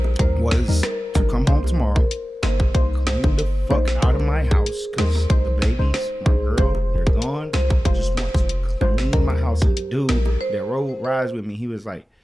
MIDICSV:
0, 0, Header, 1, 5, 480
1, 0, Start_track
1, 0, Tempo, 638298
1, 1106, Time_signature, 4, 2, 24, 8
1, 8551, End_track
2, 0, Start_track
2, 0, Title_t, "Marimba"
2, 0, Program_c, 0, 12
2, 147, Note_on_c, 0, 72, 107
2, 492, Note_off_c, 0, 72, 0
2, 627, Note_on_c, 0, 70, 86
2, 708, Note_off_c, 0, 70, 0
2, 868, Note_on_c, 0, 70, 81
2, 949, Note_off_c, 0, 70, 0
2, 1108, Note_on_c, 0, 72, 97
2, 1189, Note_off_c, 0, 72, 0
2, 1475, Note_on_c, 0, 70, 84
2, 1547, Note_off_c, 0, 70, 0
2, 1829, Note_on_c, 0, 72, 77
2, 1910, Note_off_c, 0, 72, 0
2, 2308, Note_on_c, 0, 72, 74
2, 2389, Note_off_c, 0, 72, 0
2, 2787, Note_on_c, 0, 72, 85
2, 2869, Note_off_c, 0, 72, 0
2, 3025, Note_on_c, 0, 70, 99
2, 3107, Note_off_c, 0, 70, 0
2, 3393, Note_on_c, 0, 68, 83
2, 3466, Note_off_c, 0, 68, 0
2, 3748, Note_on_c, 0, 70, 80
2, 3829, Note_off_c, 0, 70, 0
2, 3986, Note_on_c, 0, 72, 104
2, 4331, Note_off_c, 0, 72, 0
2, 4467, Note_on_c, 0, 72, 84
2, 4548, Note_off_c, 0, 72, 0
2, 4707, Note_on_c, 0, 68, 82
2, 4788, Note_off_c, 0, 68, 0
2, 4946, Note_on_c, 0, 72, 102
2, 5028, Note_off_c, 0, 72, 0
2, 5315, Note_on_c, 0, 70, 84
2, 5387, Note_off_c, 0, 70, 0
2, 5667, Note_on_c, 0, 72, 81
2, 5748, Note_off_c, 0, 72, 0
2, 6147, Note_on_c, 0, 72, 81
2, 6229, Note_off_c, 0, 72, 0
2, 6628, Note_on_c, 0, 72, 86
2, 6709, Note_off_c, 0, 72, 0
2, 6867, Note_on_c, 0, 70, 95
2, 6948, Note_off_c, 0, 70, 0
2, 7233, Note_on_c, 0, 67, 78
2, 7306, Note_off_c, 0, 67, 0
2, 7587, Note_on_c, 0, 70, 79
2, 7668, Note_off_c, 0, 70, 0
2, 7826, Note_on_c, 0, 72, 103
2, 8171, Note_off_c, 0, 72, 0
2, 8305, Note_on_c, 0, 72, 85
2, 8387, Note_off_c, 0, 72, 0
2, 8551, End_track
3, 0, Start_track
3, 0, Title_t, "Synth stab"
3, 0, Program_c, 1, 62
3, 144, Note_on_c, 1, 55, 88
3, 147, Note_on_c, 1, 63, 82
3, 149, Note_on_c, 1, 70, 105
3, 482, Note_off_c, 1, 55, 0
3, 483, Note_off_c, 1, 63, 0
3, 484, Note_off_c, 1, 70, 0
3, 511, Note_on_c, 1, 55, 77
3, 514, Note_on_c, 1, 63, 70
3, 517, Note_on_c, 1, 70, 89
3, 838, Note_off_c, 1, 55, 0
3, 839, Note_off_c, 1, 63, 0
3, 841, Note_off_c, 1, 70, 0
3, 863, Note_on_c, 1, 55, 79
3, 866, Note_on_c, 1, 63, 74
3, 867, Note_on_c, 1, 70, 89
3, 1086, Note_off_c, 1, 55, 0
3, 1088, Note_off_c, 1, 63, 0
3, 1088, Note_off_c, 1, 70, 0
3, 1103, Note_on_c, 1, 58, 99
3, 1105, Note_on_c, 1, 63, 92
3, 1109, Note_on_c, 1, 72, 111
3, 1549, Note_off_c, 1, 58, 0
3, 1549, Note_off_c, 1, 63, 0
3, 1551, Note_off_c, 1, 72, 0
3, 1822, Note_on_c, 1, 58, 80
3, 1825, Note_on_c, 1, 63, 74
3, 1827, Note_on_c, 1, 72, 87
3, 1934, Note_off_c, 1, 58, 0
3, 1936, Note_off_c, 1, 63, 0
3, 1936, Note_off_c, 1, 72, 0
3, 2063, Note_on_c, 1, 58, 93
3, 2066, Note_on_c, 1, 63, 85
3, 2068, Note_on_c, 1, 72, 104
3, 2401, Note_off_c, 1, 58, 0
3, 2402, Note_off_c, 1, 63, 0
3, 2403, Note_off_c, 1, 72, 0
3, 2431, Note_on_c, 1, 58, 75
3, 2433, Note_on_c, 1, 63, 74
3, 2435, Note_on_c, 1, 72, 87
3, 2758, Note_off_c, 1, 58, 0
3, 2759, Note_off_c, 1, 63, 0
3, 2760, Note_off_c, 1, 72, 0
3, 2784, Note_on_c, 1, 58, 77
3, 2786, Note_on_c, 1, 63, 76
3, 2788, Note_on_c, 1, 72, 91
3, 3007, Note_off_c, 1, 58, 0
3, 3008, Note_off_c, 1, 63, 0
3, 3009, Note_off_c, 1, 72, 0
3, 3024, Note_on_c, 1, 56, 100
3, 3027, Note_on_c, 1, 63, 92
3, 3028, Note_on_c, 1, 72, 108
3, 3469, Note_off_c, 1, 56, 0
3, 3470, Note_off_c, 1, 63, 0
3, 3471, Note_off_c, 1, 72, 0
3, 3744, Note_on_c, 1, 56, 82
3, 3746, Note_on_c, 1, 63, 74
3, 3749, Note_on_c, 1, 72, 91
3, 3855, Note_off_c, 1, 56, 0
3, 3856, Note_off_c, 1, 63, 0
3, 3857, Note_off_c, 1, 72, 0
3, 3982, Note_on_c, 1, 56, 96
3, 3984, Note_on_c, 1, 63, 89
3, 3986, Note_on_c, 1, 72, 101
3, 4320, Note_off_c, 1, 56, 0
3, 4322, Note_off_c, 1, 63, 0
3, 4323, Note_off_c, 1, 72, 0
3, 4349, Note_on_c, 1, 56, 79
3, 4351, Note_on_c, 1, 63, 70
3, 4353, Note_on_c, 1, 72, 87
3, 4677, Note_off_c, 1, 56, 0
3, 4678, Note_off_c, 1, 63, 0
3, 4679, Note_off_c, 1, 72, 0
3, 4704, Note_on_c, 1, 56, 82
3, 4706, Note_on_c, 1, 63, 76
3, 4709, Note_on_c, 1, 72, 89
3, 4927, Note_off_c, 1, 56, 0
3, 4928, Note_off_c, 1, 63, 0
3, 4929, Note_off_c, 1, 72, 0
3, 4943, Note_on_c, 1, 56, 100
3, 4945, Note_on_c, 1, 65, 95
3, 4949, Note_on_c, 1, 72, 115
3, 5388, Note_off_c, 1, 56, 0
3, 5389, Note_off_c, 1, 65, 0
3, 5391, Note_off_c, 1, 72, 0
3, 5664, Note_on_c, 1, 56, 81
3, 5667, Note_on_c, 1, 65, 76
3, 5668, Note_on_c, 1, 72, 89
3, 5775, Note_off_c, 1, 56, 0
3, 5776, Note_off_c, 1, 65, 0
3, 5777, Note_off_c, 1, 72, 0
3, 5903, Note_on_c, 1, 56, 92
3, 5905, Note_on_c, 1, 65, 88
3, 5907, Note_on_c, 1, 72, 98
3, 6241, Note_off_c, 1, 56, 0
3, 6242, Note_off_c, 1, 65, 0
3, 6243, Note_off_c, 1, 72, 0
3, 6270, Note_on_c, 1, 56, 81
3, 6273, Note_on_c, 1, 65, 71
3, 6275, Note_on_c, 1, 72, 83
3, 6597, Note_off_c, 1, 56, 0
3, 6599, Note_off_c, 1, 65, 0
3, 6600, Note_off_c, 1, 72, 0
3, 6622, Note_on_c, 1, 56, 84
3, 6624, Note_on_c, 1, 65, 75
3, 6627, Note_on_c, 1, 72, 93
3, 6846, Note_off_c, 1, 56, 0
3, 6847, Note_off_c, 1, 65, 0
3, 6848, Note_off_c, 1, 72, 0
3, 6862, Note_on_c, 1, 55, 98
3, 6865, Note_on_c, 1, 63, 91
3, 6867, Note_on_c, 1, 70, 108
3, 7308, Note_off_c, 1, 55, 0
3, 7309, Note_off_c, 1, 63, 0
3, 7310, Note_off_c, 1, 70, 0
3, 7583, Note_on_c, 1, 55, 81
3, 7585, Note_on_c, 1, 63, 72
3, 7587, Note_on_c, 1, 70, 90
3, 7695, Note_off_c, 1, 55, 0
3, 7695, Note_off_c, 1, 63, 0
3, 7697, Note_off_c, 1, 70, 0
3, 8551, End_track
4, 0, Start_track
4, 0, Title_t, "808-style bass"
4, 0, Program_c, 2, 38
4, 0, Note_on_c, 2, 34, 104
4, 118, Note_off_c, 2, 34, 0
4, 145, Note_on_c, 2, 39, 106
4, 470, Note_off_c, 2, 39, 0
4, 513, Note_on_c, 2, 39, 93
4, 613, Note_off_c, 2, 39, 0
4, 867, Note_on_c, 2, 31, 100
4, 1079, Note_off_c, 2, 31, 0
4, 1107, Note_on_c, 2, 36, 119
4, 1531, Note_off_c, 2, 36, 0
4, 1826, Note_on_c, 2, 31, 91
4, 2038, Note_off_c, 2, 31, 0
4, 2064, Note_on_c, 2, 36, 105
4, 2390, Note_off_c, 2, 36, 0
4, 2435, Note_on_c, 2, 31, 99
4, 2746, Note_off_c, 2, 31, 0
4, 2785, Note_on_c, 2, 34, 94
4, 2998, Note_off_c, 2, 34, 0
4, 3027, Note_on_c, 2, 36, 110
4, 3451, Note_off_c, 2, 36, 0
4, 3747, Note_on_c, 2, 39, 94
4, 3959, Note_off_c, 2, 39, 0
4, 3985, Note_on_c, 2, 36, 109
4, 4310, Note_off_c, 2, 36, 0
4, 4355, Note_on_c, 2, 36, 85
4, 4454, Note_off_c, 2, 36, 0
4, 4707, Note_on_c, 2, 36, 91
4, 4919, Note_off_c, 2, 36, 0
4, 4947, Note_on_c, 2, 29, 113
4, 5371, Note_off_c, 2, 29, 0
4, 5665, Note_on_c, 2, 36, 92
4, 5878, Note_off_c, 2, 36, 0
4, 5905, Note_on_c, 2, 29, 112
4, 6230, Note_off_c, 2, 29, 0
4, 6275, Note_on_c, 2, 29, 94
4, 6586, Note_off_c, 2, 29, 0
4, 6625, Note_on_c, 2, 32, 97
4, 6837, Note_off_c, 2, 32, 0
4, 6866, Note_on_c, 2, 39, 116
4, 7290, Note_off_c, 2, 39, 0
4, 7586, Note_on_c, 2, 34, 103
4, 7798, Note_off_c, 2, 34, 0
4, 8551, End_track
5, 0, Start_track
5, 0, Title_t, "Drums"
5, 32, Note_on_c, 9, 60, 85
5, 107, Note_off_c, 9, 60, 0
5, 145, Note_on_c, 9, 36, 101
5, 146, Note_on_c, 9, 42, 77
5, 147, Note_on_c, 9, 60, 72
5, 220, Note_off_c, 9, 36, 0
5, 222, Note_off_c, 9, 42, 0
5, 222, Note_off_c, 9, 60, 0
5, 386, Note_on_c, 9, 38, 126
5, 387, Note_on_c, 9, 36, 101
5, 387, Note_on_c, 9, 60, 64
5, 462, Note_off_c, 9, 36, 0
5, 462, Note_off_c, 9, 38, 0
5, 462, Note_off_c, 9, 60, 0
5, 626, Note_on_c, 9, 37, 104
5, 626, Note_on_c, 9, 38, 73
5, 627, Note_on_c, 9, 42, 83
5, 701, Note_off_c, 9, 37, 0
5, 701, Note_off_c, 9, 38, 0
5, 702, Note_off_c, 9, 42, 0
5, 865, Note_on_c, 9, 61, 84
5, 867, Note_on_c, 9, 36, 100
5, 941, Note_off_c, 9, 61, 0
5, 942, Note_off_c, 9, 36, 0
5, 1106, Note_on_c, 9, 42, 61
5, 1106, Note_on_c, 9, 60, 70
5, 1107, Note_on_c, 9, 36, 110
5, 1181, Note_off_c, 9, 60, 0
5, 1182, Note_off_c, 9, 36, 0
5, 1182, Note_off_c, 9, 42, 0
5, 1234, Note_on_c, 9, 60, 55
5, 1309, Note_off_c, 9, 60, 0
5, 1473, Note_on_c, 9, 36, 97
5, 1474, Note_on_c, 9, 60, 72
5, 1548, Note_off_c, 9, 36, 0
5, 1549, Note_off_c, 9, 60, 0
5, 1587, Note_on_c, 9, 42, 80
5, 1662, Note_off_c, 9, 42, 0
5, 1825, Note_on_c, 9, 60, 59
5, 1825, Note_on_c, 9, 61, 83
5, 1827, Note_on_c, 9, 38, 115
5, 1900, Note_off_c, 9, 60, 0
5, 1900, Note_off_c, 9, 61, 0
5, 1903, Note_off_c, 9, 38, 0
5, 1952, Note_on_c, 9, 60, 81
5, 1953, Note_on_c, 9, 36, 91
5, 2027, Note_off_c, 9, 60, 0
5, 2029, Note_off_c, 9, 36, 0
5, 2064, Note_on_c, 9, 36, 99
5, 2066, Note_on_c, 9, 60, 74
5, 2067, Note_on_c, 9, 42, 72
5, 2140, Note_off_c, 9, 36, 0
5, 2141, Note_off_c, 9, 60, 0
5, 2142, Note_off_c, 9, 42, 0
5, 2306, Note_on_c, 9, 60, 61
5, 2307, Note_on_c, 9, 38, 127
5, 2382, Note_off_c, 9, 38, 0
5, 2382, Note_off_c, 9, 60, 0
5, 2435, Note_on_c, 9, 36, 99
5, 2510, Note_off_c, 9, 36, 0
5, 2546, Note_on_c, 9, 42, 82
5, 2622, Note_off_c, 9, 42, 0
5, 2786, Note_on_c, 9, 61, 82
5, 2861, Note_off_c, 9, 61, 0
5, 2915, Note_on_c, 9, 38, 72
5, 2990, Note_off_c, 9, 38, 0
5, 3025, Note_on_c, 9, 60, 70
5, 3026, Note_on_c, 9, 42, 67
5, 3027, Note_on_c, 9, 36, 115
5, 3101, Note_off_c, 9, 42, 0
5, 3101, Note_off_c, 9, 60, 0
5, 3102, Note_off_c, 9, 36, 0
5, 3155, Note_on_c, 9, 60, 57
5, 3230, Note_off_c, 9, 60, 0
5, 3393, Note_on_c, 9, 36, 94
5, 3394, Note_on_c, 9, 60, 72
5, 3468, Note_off_c, 9, 36, 0
5, 3470, Note_off_c, 9, 60, 0
5, 3507, Note_on_c, 9, 42, 80
5, 3582, Note_off_c, 9, 42, 0
5, 3746, Note_on_c, 9, 60, 59
5, 3746, Note_on_c, 9, 61, 82
5, 3748, Note_on_c, 9, 38, 108
5, 3821, Note_off_c, 9, 60, 0
5, 3821, Note_off_c, 9, 61, 0
5, 3823, Note_off_c, 9, 38, 0
5, 3873, Note_on_c, 9, 60, 83
5, 3949, Note_off_c, 9, 60, 0
5, 3985, Note_on_c, 9, 36, 101
5, 3986, Note_on_c, 9, 42, 77
5, 3988, Note_on_c, 9, 60, 73
5, 4060, Note_off_c, 9, 36, 0
5, 4061, Note_off_c, 9, 42, 0
5, 4063, Note_off_c, 9, 60, 0
5, 4226, Note_on_c, 9, 38, 127
5, 4227, Note_on_c, 9, 36, 109
5, 4227, Note_on_c, 9, 60, 64
5, 4302, Note_off_c, 9, 38, 0
5, 4302, Note_off_c, 9, 60, 0
5, 4303, Note_off_c, 9, 36, 0
5, 4466, Note_on_c, 9, 38, 75
5, 4467, Note_on_c, 9, 42, 83
5, 4542, Note_off_c, 9, 38, 0
5, 4542, Note_off_c, 9, 42, 0
5, 4706, Note_on_c, 9, 61, 81
5, 4707, Note_on_c, 9, 36, 101
5, 4781, Note_off_c, 9, 61, 0
5, 4782, Note_off_c, 9, 36, 0
5, 4944, Note_on_c, 9, 60, 70
5, 4947, Note_on_c, 9, 36, 112
5, 4947, Note_on_c, 9, 42, 67
5, 5020, Note_off_c, 9, 60, 0
5, 5023, Note_off_c, 9, 36, 0
5, 5023, Note_off_c, 9, 42, 0
5, 5073, Note_on_c, 9, 60, 57
5, 5149, Note_off_c, 9, 60, 0
5, 5313, Note_on_c, 9, 60, 77
5, 5314, Note_on_c, 9, 36, 97
5, 5389, Note_off_c, 9, 36, 0
5, 5389, Note_off_c, 9, 60, 0
5, 5428, Note_on_c, 9, 42, 83
5, 5503, Note_off_c, 9, 42, 0
5, 5665, Note_on_c, 9, 60, 59
5, 5665, Note_on_c, 9, 61, 86
5, 5669, Note_on_c, 9, 38, 111
5, 5740, Note_off_c, 9, 60, 0
5, 5740, Note_off_c, 9, 61, 0
5, 5744, Note_off_c, 9, 38, 0
5, 5791, Note_on_c, 9, 60, 85
5, 5794, Note_on_c, 9, 36, 93
5, 5866, Note_off_c, 9, 60, 0
5, 5869, Note_off_c, 9, 36, 0
5, 5905, Note_on_c, 9, 36, 101
5, 5907, Note_on_c, 9, 60, 76
5, 5908, Note_on_c, 9, 42, 78
5, 5980, Note_off_c, 9, 36, 0
5, 5982, Note_off_c, 9, 60, 0
5, 5983, Note_off_c, 9, 42, 0
5, 6145, Note_on_c, 9, 60, 63
5, 6147, Note_on_c, 9, 38, 127
5, 6221, Note_off_c, 9, 60, 0
5, 6222, Note_off_c, 9, 38, 0
5, 6275, Note_on_c, 9, 36, 102
5, 6350, Note_off_c, 9, 36, 0
5, 6387, Note_on_c, 9, 42, 84
5, 6462, Note_off_c, 9, 42, 0
5, 6625, Note_on_c, 9, 61, 85
5, 6700, Note_off_c, 9, 61, 0
5, 6755, Note_on_c, 9, 38, 71
5, 6830, Note_off_c, 9, 38, 0
5, 6865, Note_on_c, 9, 60, 74
5, 6866, Note_on_c, 9, 36, 113
5, 6866, Note_on_c, 9, 42, 66
5, 6940, Note_off_c, 9, 60, 0
5, 6941, Note_off_c, 9, 42, 0
5, 6942, Note_off_c, 9, 36, 0
5, 6993, Note_on_c, 9, 60, 57
5, 7068, Note_off_c, 9, 60, 0
5, 7232, Note_on_c, 9, 36, 94
5, 7234, Note_on_c, 9, 60, 70
5, 7308, Note_off_c, 9, 36, 0
5, 7309, Note_off_c, 9, 60, 0
5, 7345, Note_on_c, 9, 42, 81
5, 7420, Note_off_c, 9, 42, 0
5, 7585, Note_on_c, 9, 60, 57
5, 7585, Note_on_c, 9, 61, 82
5, 7586, Note_on_c, 9, 38, 107
5, 7660, Note_off_c, 9, 60, 0
5, 7660, Note_off_c, 9, 61, 0
5, 7661, Note_off_c, 9, 38, 0
5, 7711, Note_on_c, 9, 60, 87
5, 7787, Note_off_c, 9, 60, 0
5, 8551, End_track
0, 0, End_of_file